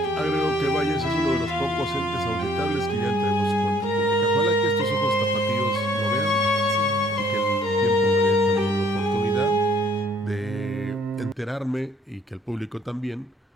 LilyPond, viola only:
\new Staff \with { instrumentName = "Viola" } { \time 4/4 \key aes \major \tempo 4 = 64 g'4 e'8 f'4 g'8 aes'4 | bes'4 c''4 des''4. c''8 | bes'4 g'8 aes'4 r4. | }